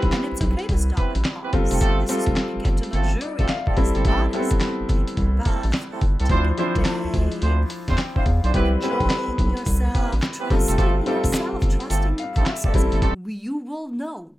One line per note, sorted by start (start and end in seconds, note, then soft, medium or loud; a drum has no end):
0.00 0.11 B1 medium
0.00 1.53 G3 medium
0.00 1.53 C4 medium
0.00 1.55 E4 medium
0.00 1.55 B4 loud
0.00 kick medium
0.00 closed hi-hat soft
0.12 snare loud
0.12 clap medium
0.12 closed hi-hat medium
0.32 0.36 B1 soft
0.41 0.55 B1 medium
0.41 kick medium
0.41 closed hi-hat medium
0.59 closed hi-hat soft
0.69 0.92 C2 loud
0.69 kick loud
0.69 closed hi-hat medium
0.97 1.14 B3 medium
0.97 1.14 C4 medium
0.97 1.14 E4 medium
0.97 1.14 G4 medium
0.97 1.14 B4 medium
0.97 kick medium
0.97 closed hi-hat medium
1.15 1.23 A1 medium
1.15 closed hi-hat medium
1.25 snare loud
1.25 clap medium
1.25 closed hi-hat medium
1.43 1.53 B3 medium
1.43 1.53 C4 medium
1.43 1.53 E4 medium
1.43 1.53 G4 medium
1.43 1.53 B4 medium
1.53 1.68 G1 medium
1.53 2.04 G3 medium
1.53 2.04 C4 medium
1.53 2.04 F4 medium
1.53 2.04 A4 medium
1.53 kick medium
1.53 closed hi-hat medium
1.70 1.79 F1 loud
1.70 1.80 A3 medium
1.70 1.79 C4 medium
1.70 1.80 F4 medium
1.70 1.80 G4 medium
1.70 1.80 A4 medium
1.70 closed hi-hat medium
1.81 2.04 G1 loud
1.81 1.98 A3 loud
1.81 1.98 C4 loud
1.81 1.98 F4 medium
1.81 1.98 G4 medium
1.81 1.98 A4 loud
1.81 kick loud
1.81 closed hi-hat medium
2.09 3.11 G3 medium
2.09 2.27 A3 medium
2.09 2.26 C4 medium
2.09 3.11 C4 medium
2.09 2.26 F4 medium
2.09 3.11 F4 medium
2.09 2.26 G4 medium
2.09 2.27 A4 medium
2.09 3.11 A4 medium
2.09 closed hi-hat medium
2.26 2.35 F1 medium
2.26 kick loud
2.26 closed hi-hat soft
2.36 snare loud
2.36 clap medium
2.36 closed hi-hat medium
2.56 2.60 G1 soft
2.65 2.80 G1 medium
2.65 kick medium
2.65 closed hi-hat medium
2.83 closed hi-hat medium
2.93 3.16 G1 medium
2.93 3.10 A3 medium
2.93 3.10 C4 medium
2.93 3.10 F4 medium
2.93 3.10 G4 medium
2.93 3.10 A4 medium
2.93 closed hi-hat medium
3.21 3.39 D5 medium
3.21 closed hi-hat medium
3.39 3.47 A1 medium
3.39 3.49 A3 medium
3.39 3.49 C4 medium
3.39 3.49 F4 medium
3.39 3.49 G4 medium
3.39 3.49 A4 medium
3.39 3.49 E5 medium
3.39 kick medium
3.39 closed hi-hat medium
3.48 3.67 F5 medium
3.48 snare loud
3.48 clap medium
3.48 closed hi-hat medium
3.67 3.77 A3 medium
3.67 3.77 C4 medium
3.67 3.77 F4 medium
3.67 3.77 G4 medium
3.67 3.77 A4 medium
3.67 3.94 D5 medium
3.67 kick loud
3.77 3.92 A1 medium
3.77 4.28 G3 medium
3.77 4.28 C4 medium
3.77 4.28 E4 medium
3.77 4.29 A4 medium
3.77 kick medium
3.77 closed hi-hat medium
3.95 4.04 G1 medium
3.95 4.04 A3 medium
3.95 4.04 C4 medium
3.95 4.04 E4 medium
3.95 4.04 G4 medium
3.95 4.04 A4 medium
3.95 closed hi-hat medium
4.05 4.28 A1 loud
4.05 4.23 A3 loud
4.05 4.22 C4 medium
4.05 4.23 E4 medium
4.05 4.23 G4 medium
4.05 4.23 A4 loud
4.05 kick loud
4.05 closed hi-hat medium
4.33 5.35 G3 medium
4.33 4.51 A3 medium
4.33 4.42 B3 medium
4.33 4.50 C4 medium
4.33 4.51 E4 medium
4.33 5.36 E4 medium
4.33 4.51 G4 medium
4.33 4.51 A4 medium
4.33 5.36 A4 medium
4.33 closed hi-hat medium
4.40 5.39 C4 medium
4.51 4.59 G1 medium
4.51 kick medium
4.51 closed hi-hat soft
4.61 snare loud
4.61 clap medium
4.61 closed hi-hat medium
4.80 4.84 G1 soft
4.89 5.04 G1 medium
4.89 kick medium
4.89 closed hi-hat medium
5.08 closed hi-hat medium
5.17 5.40 C2 medium
5.17 kick medium
5.17 closed hi-hat medium
5.45 5.63 A3 medium
5.45 5.63 C4 medium
5.45 5.63 E4 medium
5.45 5.63 G4 medium
5.45 5.63 A4 medium
5.45 kick loud
5.45 closed hi-hat medium
5.63 5.72 A1 medium
5.63 closed hi-hat medium
5.73 snare loud
5.73 clap medium
5.73 closed hi-hat medium
5.91 6.01 A3 medium
5.91 6.01 C4 medium
5.91 6.01 E4 medium
5.91 6.01 G4 medium
5.91 6.01 A4 medium
6.01 6.16 G1 medium
6.01 kick medium
6.01 closed hi-hat medium
6.19 6.28 C2 medium
6.19 6.30 A3 medium
6.19 6.29 C4 medium
6.19 6.29 E4 medium
6.19 6.29 G4 medium
6.19 6.30 A4 medium
6.19 closed hi-hat medium
6.29 6.52 D2 loud
6.29 6.55 F3 medium
6.29 6.47 C4 loud
6.29 6.47 D4 loud
6.29 6.56 D4 medium
6.29 6.47 E4 medium
6.29 6.56 E4 medium
6.29 6.47 F4 medium
6.29 6.47 C5 loud
6.29 6.56 C5 medium
6.29 kick loud
6.29 closed hi-hat medium
6.57 7.60 F3 medium
6.57 6.75 C4 medium
6.57 6.75 D4 medium
6.57 7.60 D4 medium
6.57 6.75 E4 medium
6.57 7.60 E4 medium
6.57 6.75 F4 medium
6.57 6.75 C5 medium
6.57 7.60 C5 medium
6.57 closed hi-hat medium
6.75 6.84 C2 medium
6.75 kick medium
6.75 closed hi-hat medium
6.85 snare loud
6.85 clap loud
6.85 closed hi-hat medium
7.04 7.08 D2 medium
7.14 7.28 D2 medium
7.14 kick medium
7.14 closed hi-hat medium
7.32 closed hi-hat soft
7.42 7.65 D2 medium
7.42 7.59 C4 medium
7.42 7.59 D4 medium
7.42 7.59 E4 medium
7.42 7.59 F4 medium
7.42 7.59 C5 medium
7.42 closed hi-hat medium
7.70 closed hi-hat medium
7.88 7.96 E2 medium
7.88 7.98 C4 medium
7.88 7.98 D4 medium
7.88 7.98 E4 medium
7.88 7.98 F4 medium
7.88 7.98 C5 medium
7.88 kick medium
7.88 snare medium
7.88 closed hi-hat medium
7.98 8.15 G5 medium
7.98 snare loud
7.98 clap medium
7.98 closed hi-hat medium
8.16 8.26 C4 medium
8.16 8.25 D4 medium
8.16 8.26 E4 medium
8.16 8.26 F4 medium
8.16 8.26 C5 medium
8.16 8.43 F5 medium
8.16 kick loud
8.26 8.40 E2 medium
8.26 kick loud
8.26 closed hi-hat medium
8.43 8.52 B1 loud
8.43 8.54 C4 medium
8.43 8.53 D4 medium
8.43 8.53 E4 medium
8.43 8.54 F4 medium
8.43 8.54 C5 medium
8.43 8.71 D5 medium
8.43 closed hi-hat medium
8.54 8.77 C2 loud
8.54 8.80 G3 medium
8.54 8.71 B3 medium
8.54 8.71 C4 medium
8.54 8.80 C4 medium
8.54 8.71 E4 medium
8.54 8.80 E4 medium
8.54 8.71 G4 medium
8.54 8.71 B4 loud
8.54 8.81 B4 medium
8.54 kick loud
8.54 closed hi-hat medium
8.82 9.84 G3 medium
8.82 8.99 B3 medium
8.82 8.99 C4 medium
8.82 9.84 C4 medium
8.82 8.99 E4 medium
8.82 9.85 E4 medium
8.82 8.99 G4 medium
8.82 8.91 A4 medium
8.82 8.99 B4 medium
8.82 closed hi-hat medium
8.91 9.88 B4 loud
9.00 9.08 B1 medium
9.00 kick medium
9.00 closed hi-hat soft
9.10 snare loud
9.10 clap medium
9.10 closed hi-hat medium
9.28 9.32 B1 soft
9.38 9.53 B1 medium
9.38 kick loud
9.38 closed hi-hat medium
9.57 closed hi-hat soft
9.66 9.89 C2 medium
9.66 kick medium
9.66 closed hi-hat medium
9.94 10.12 B3 medium
9.94 10.11 C4 medium
9.94 10.11 E4 medium
9.94 10.12 G4 medium
9.94 10.12 B4 medium
9.94 kick medium
9.94 closed hi-hat medium
10.12 10.21 A1 medium
10.12 closed hi-hat medium
10.22 snare loud
10.22 clap medium
10.22 closed hi-hat medium
10.39 10.50 B3 medium
10.39 10.49 C4 medium
10.39 10.50 E4 medium
10.39 10.50 G4 medium
10.39 10.50 B4 medium
10.50 10.65 G1 medium
10.50 11.01 G3 medium
10.50 11.02 C4 medium
10.50 11.02 F4 medium
10.50 11.02 A4 loud
10.50 kick loud
10.50 closed hi-hat medium
10.67 10.77 F1 loud
10.67 10.77 A3 medium
10.67 10.76 C4 medium
10.67 10.76 F4 medium
10.67 10.77 G4 medium
10.67 10.77 A4 medium
10.67 closed hi-hat medium
10.77 11.01 G1 loud
10.77 10.95 A3 medium
10.77 10.95 C4 medium
10.77 10.95 F4 medium
10.77 10.95 G4 medium
10.77 10.95 A4 loud
10.77 kick loud
10.77 closed hi-hat medium
11.06 12.08 G3 medium
11.06 11.23 A3 medium
11.06 11.23 C4 medium
11.06 12.08 C4 medium
11.06 11.23 F4 medium
11.06 12.08 F4 medium
11.06 11.23 G4 medium
11.06 11.23 A4 medium
11.06 12.09 A4 loud
11.06 closed hi-hat medium
11.24 11.32 F1 medium
11.24 kick medium
11.24 closed hi-hat soft
11.33 snare loud
11.33 clap medium
11.33 closed hi-hat medium
11.53 11.57 G1 soft
11.62 11.77 G1 medium
11.62 kick medium
11.62 closed hi-hat medium
11.80 closed hi-hat medium
11.89 12.13 G1 medium
11.89 12.08 A3 medium
11.89 12.07 C4 medium
11.89 12.07 F4 medium
11.89 12.07 G4 medium
11.89 12.08 A4 medium
11.89 closed hi-hat medium
12.18 12.46 F5 medium
12.18 closed hi-hat medium
12.36 12.44 A1 medium
12.36 12.46 A3 medium
12.36 12.46 C4 medium
12.36 12.46 F4 medium
12.36 12.46 G4 medium
12.36 12.46 A4 medium
12.36 kick medium
12.36 closed hi-hat medium
12.46 12.64 E5 medium
12.46 snare loud
12.46 clap medium
12.46 closed hi-hat medium
12.64 12.74 A3 medium
12.64 12.74 C4 medium
12.64 12.74 F4 medium
12.64 12.74 G4 medium
12.64 12.74 A4 medium
12.64 12.92 D5 medium
12.64 kick loud
12.74 12.89 A1 medium
12.74 13.15 G3 medium
12.74 13.15 C4 medium
12.74 13.15 E4 medium
12.74 13.15 A4 loud
12.74 kick loud
12.74 closed hi-hat medium
12.92 13.01 G1 medium
12.92 13.01 A3 medium
12.92 13.01 C4 medium
12.92 13.01 E4 medium
12.92 13.01 G4 medium
12.92 13.01 A4 medium
12.92 closed hi-hat medium
13.02 13.15 A1 loud
13.02 13.15 A3 medium
13.02 13.15 C4 loud
13.02 13.15 E4 medium
13.02 13.15 G4 medium
13.02 13.15 A4 loud
13.02 kick loud
13.02 closed hi-hat medium